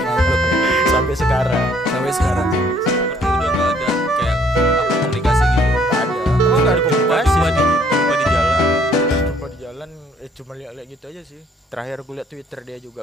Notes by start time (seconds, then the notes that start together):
0.03 A4
0.17 E2 C5, kick, closed hi-hat
0.51 G3 A3 C4 E4, closed hi-hat
0.68 E2 F#4
0.84 D2 G3 A3 C4 E4 G4, snare, closed hi-hat
1.05 C2
1.20 B1 A4, kick, closed hi-hat
1.38 E5
1.52 F#3 A3 B3 D#4 D#5, closed hi-hat
1.72 B4
1.85 F#3 A3 B3 D#4 A4, snare, closed hi-hat
2.05 F#4
2.19 F#2, kick, closed hi-hat
2.36 D#4
2.43 E4
2.52 F#3 A3 B3 D#4 F#4, closed hi-hat
2.77 A4
2.86 F#3 A3 B3 D#4 B4, snare, closed hi-hat
3.21 E2 G4, kick, closed hi-hat
3.39 E5
3.47 D5
3.54 E3 G3 B3 D4 D5, closed hi-hat
3.74 C5
3.87 E3 G3 B3 D4 B4, snare, closed hi-hat
4.07 D5
4.22 B1 E5, kick, closed hi-hat
4.56 E3 G3 B3 D4 B4, closed hi-hat
4.81 A4
4.87 E3 G4, snare
4.91 G3 B3 D4
5.02 mid tom
5.12 floor tom
5.24 B1 A4, kick, closed hi-hat
5.41 F#5
5.57 D#3 F#3 A3 B3 D#4 D#5, closed hi-hat
5.74 B4
5.91 D#3 F#3 A3 B3 D#4 A4, snare, closed hi-hat
6.09 F#4
6.26 B1, kick, closed hi-hat
6.40 A4
6.57 D#3 F#3 A3 B3 D#4, closed hi-hat
6.72 B4
6.90 D#3 F#3 A3 B3 D#4 A4, snare, closed hi-hat
7.24 E2 G4, kick, closed hi-hat
7.41 E5
7.56 D3 E3 G3 B3 D4 D5, closed hi-hat
7.80 C5
7.90 D3 E3 G3 B3 D4 B4, snare, closed hi-hat
8.08 D5
8.25 E2 E5, kick, closed hi-hat
8.58 D3 E3 G3 B3 D4 G4, closed hi-hat
8.92 D3 E3 G3 B3 D4 B4, snare, closed hi-hat
9.09 E2 E3 G3 B3 D4 B4, kick, crash